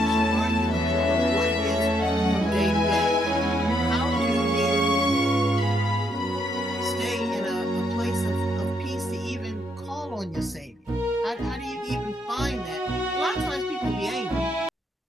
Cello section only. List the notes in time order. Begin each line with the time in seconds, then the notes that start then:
Already playing: A3
0.74 E3
2.02 F#3
2.45 G#3
3.71 B3
4.16 C#4
5.61 B3
6.13 B3
7.21 A#3
10.36 B2
10.88 B2
11.39 B2
11.89 B2
12.38 B2
12.88 B2
13.35 B2
13.83 B2
14.31 B2